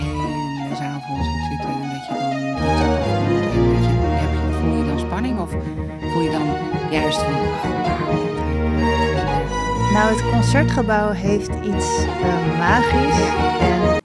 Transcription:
Already playing: D#2
0.02 C#6
0.15 B5
0.24 A#3 D#4 F#4 D#5 A#5
0.62 F5
0.70 A#3 D#4 F#4 D#5 F#5
0.96 G#5
1.18 D#2 A#5
1.42 G#5
1.63 B3 D#4 G#4 D#5
1.87 F#5
2.10 B3 D#4 G#4 D#5 F5
2.34 D#5
2.56 D#2 A#3 D#4 A#4 D#5 G#5
2.81 C#5 F#5
3.03 G#1 G#2 F3 F4 G#4 B4 F5
3.28 D#5
3.51 A#1 A#2 F3 F4 G#4 A#4 D5
3.75 F5
4.00 D#2 F#3 D#4 F#4 A#4 F5
4.52 A#3 F#4 A#4 D#5
4.90 F3
5.02 F#3
5.28 G#3
5.52 D#2 D#3
5.65 D#3
5.77 D#2 D#3
5.89 D#3
6.01 D#2 D#3 F#4 A#4 A#5
6.25 D#2 D#3
6.37 D#3 F4 F5
6.48 D#2 D#3 F#4 F#5
6.61 D#3
6.72 D#2 D#3 G#4 G#5
6.84 D#3
6.95 D#2 D#3 A#4 D#5 A#5
7.07 D#3
7.17 D#2 D#3 G#4 G#5
7.30 D#3
7.41 D#2 D#3 B4
7.62 D#2 D#3 F#4 F#5
7.76 D#3
7.85 D#2 D#3 F4 G#4 F5
7.99 D#3
8.09 D#2 D#3 D#4 D#5
8.23 D#3
8.33 D#2 D#3 A#4
8.80 A#4 C#5 A#5
9.16 F#4 F#5
9.28 G#1 G#2 G#4 B4 G#5
9.51 B4 B5
9.75 A#1 A#2 A#4 B4 B5
10.25 A#4 A#5
11.25 D#2 D#3 F#4
11.49 D#2 D#3
11.73 D#2 D#3 A#4 A#5
11.97 D#2 D#3
12.08 F4 F5
12.19 D#2 D#3 F#4 A#4 F#5
12.43 D#2 D#3 G#4 G#5
12.67 D#2 D#3 A#4 A#5
12.89 D#2 D#3 G#4 G#5
13.13 D#2 D#3
13.36 D#2 D#3 F#4 F#5
13.59 D#2 D#3 F4 G#4 F5
13.82 D#2 D#3 D#4 D#5

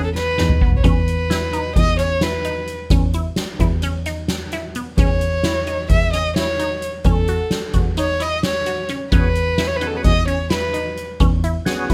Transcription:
Already playing: E2 C#4
0.04 A4
0.15 B4, snare
0.38 E2 D#4, snare
0.49 mid tom
0.61 B3, kick
0.72 floor tom
0.76 C#5
0.83 E2 C#4 B4, kick, closed hi-hat
1.08 closed hi-hat
1.30 E4, snare, closed hi-hat
1.53 D#4, closed hi-hat
1.76 E2 D#5, kick, closed hi-hat
1.99 C#4 C#5, closed hi-hat
2.21 E4 B4, snare, closed hi-hat
2.44 D#4, closed hi-hat
2.67 closed hi-hat
2.90 E2 C#4, kick, closed hi-hat
3.13 E4, closed hi-hat
3.36 snare, closed hi-hat
3.59 E2 E4, kick, closed hi-hat
3.82 C#4, closed hi-hat
4.05 D#4, snare, closed hi-hat
4.28 snare, closed hi-hat
4.52 E4, snare, closed hi-hat
4.75 B3, closed hi-hat
4.98 E2 C#4 C#5, kick, closed hi-hat
5.21 closed hi-hat
5.43 E4, snare, closed hi-hat
5.67 D#4, closed hi-hat
5.89 E2 E5, kick, closed hi-hat
6.13 C#4 D#5, snare, closed hi-hat
6.36 E4 C#5, snare, closed hi-hat
6.59 D#4, closed hi-hat
6.82 closed hi-hat
7.04 E2 C#4 A4, kick, closed hi-hat
7.28 F#4, closed hi-hat
7.51 snare, closed hi-hat
7.73 E2 F#4, kick, closed hi-hat
7.97 D#4 C#5, closed hi-hat
8.20 E4 D#5, snare, closed hi-hat
8.43 C#5, snare, closed hi-hat
8.66 F#4, closed hi-hat
8.88 C#4, snare, closed hi-hat
9.11 E2 B3 C#4 F#4 G#4 B4, kick, closed hi-hat
9.35 closed hi-hat
9.58 E4, snare, closed hi-hat
9.67 C#5
9.76 B4
9.81 B3 C#4 D#4 F#4 G#4, closed hi-hat
9.87 A4
9.96 B4
10.04 E2 D#5, kick, snare, closed hi-hat
10.27 C#4 C#5, closed hi-hat
10.50 E4 B4, snare, closed hi-hat
10.73 D#4, closed hi-hat
10.97 closed hi-hat
11.20 E2 C#4, kick, closed hi-hat
11.44 E4, closed hi-hat
11.65 B3 C#4 F#4 G#4, snare, closed hi-hat
11.90 E2 E4, kick, closed hi-hat

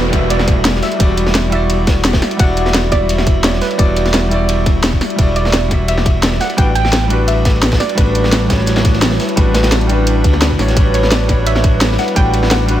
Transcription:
Already playing: E1 G3 E4 F#4 B4 D5, downlifter
0.10 E1 G3 E4 F#4, kick, snare, closed hi-hat, ride
0.16 E5
0.30 D5, closed hi-hat, ride
0.39 snare
0.48 kick, closed hi-hat, ride
0.65 snare, closed hi-hat, ride
0.75 snare
0.82 E5, snare, open hi-hat, ride
0.91 closed hi-hat, ride
0.99 E1 G3 E4 F#4 D5, kick, closed hi-hat, ride
1.17 closed hi-hat, ride
1.26 snare
1.35 snare, closed hi-hat, ride
1.50 E1 G3 E4 F#4 E5, closed hi-hat, ride
1.55 D5
1.70 closed hi-hat, ride
1.87 kick, snare, closed hi-hat, ride
2.05 snare, closed hi-hat, ride
2.13 kick, snare, ride
2.22 snare, open hi-hat
2.31 closed hi-hat, ride
2.37 E1 G3 E4 F#4 F#5, kick, closed hi-hat, ride
2.42 D5
2.57 closed hi-hat, ride
2.66 snare
2.74 snare, closed hi-hat, ride
2.89 E1 G3 E4 F#4 D5, kick, snare, closed hi-hat, ride
2.95 E5
3.09 closed hi-hat, ride
3.18 snare
3.27 kick, closed hi-hat, ride
3.44 C#5, snare, closed hi-hat, ride
3.53 snare
3.61 B4, snare, open hi-hat, ride
3.71 closed hi-hat, ride
3.78 E1 G3 E4 F#4 D5, kick, closed hi-hat, ride
3.96 closed hi-hat, ride
4.06 snare, closed hi-hat
4.14 snare, closed hi-hat, ride
4.29 E1 G3 E4 F#4, closed hi-hat, ride
4.34 D5
4.49 closed hi-hat, ride
4.66 kick, closed hi-hat, ride
4.84 snare, closed hi-hat, ride
4.93 kick
5.01 snare, open hi-hat, ride
5.10 closed hi-hat
5.16 E1 G3 E4 F#4, kick, closed hi-hat, ride
5.21 D5
5.36 D5, closed hi-hat, ride
5.45 snare
5.53 snare, closed hi-hat, ride
5.68 E1 G3 E4 F#4, kick, snare, closed hi-hat, ride
5.74 E5
5.88 E5, closed hi-hat, ride
5.97 snare
6.06 kick, closed hi-hat, ride
6.23 snare, closed hi-hat, ride
6.32 snare
6.40 F#5, snare, open hi-hat, ride
6.50 closed hi-hat, ride
6.57 A1 G3 D4 E4 F#4 B4 G5, kick, closed hi-hat, ride
6.75 G5, closed hi-hat, ride
6.85 snare
6.92 snare, closed hi-hat, ride
7.08 A1 G3 D4 F#4, closed hi-hat, ride
7.13 B4
7.28 E5, closed hi-hat, ride
7.45 kick, snare, closed hi-hat, ride
7.62 snare, closed hi-hat, ride
7.72 kick, snare, ride
7.80 D5, snare, open hi-hat
7.89 closed hi-hat, ride
7.95 A1 G3 D4 F#4 B4, kick, closed hi-hat, ride
8.00 B4
8.15 closed hi-hat, ride
8.24 snare
8.32 snare, closed hi-hat, ride
8.47 A1 G3 D4 F#4, kick, snare, closed hi-hat, ride
8.53 C#5
8.58 snare
8.66 snare, closed hi-hat, ride
8.76 snare, ride
8.85 kick, snare, closed hi-hat
8.94 snare, ride
9.02 snare, closed hi-hat, ride
9.11 snare
9.20 snare, open hi-hat, ride
9.29 closed hi-hat, ride
9.36 A1 G3 D4 F#4 B4, kick, closed hi-hat, ride
9.54 snare, closed hi-hat, ride
9.63 snare, closed hi-hat, ride
9.71 snare, closed hi-hat, ride
9.81 closed hi-hat
9.87 A1 G3 D4 F#4, closed hi-hat, ride
9.92 B4
10.07 closed hi-hat, ride
10.24 D2, kick, closed hi-hat, ride
10.33 snare
10.42 snare, closed hi-hat, ride
10.51 kick
10.58 A1 G3 D4 F#4 C#5, snare, open hi-hat, ride
10.68 snare, closed hi-hat
10.74 A1 G3 D4 F#4, kick, closed hi-hat, ride
10.79 B4
10.94 C#5, closed hi-hat, ride
11.03 snare
11.11 D5, snare, closed hi-hat, ride
11.26 A1 G3 D4 F#4, kick, snare, closed hi-hat, ride
11.32 C#5
11.46 E5, closed hi-hat, ride
11.56 snare
11.64 kick, closed hi-hat, ride
11.81 snare, closed hi-hat, ride
11.91 snare
11.98 F#5, snare, open hi-hat, ride
12.08 closed hi-hat, ride
12.15 A1 G3 D4 F#4 B4 G5, kick, closed hi-hat, ride
12.34 closed hi-hat, ride
12.43 snare
12.51 F#5, snare, closed hi-hat, ride
12.66 A1 G3 D4 F#4, closed hi-hat, ride
12.71 B4

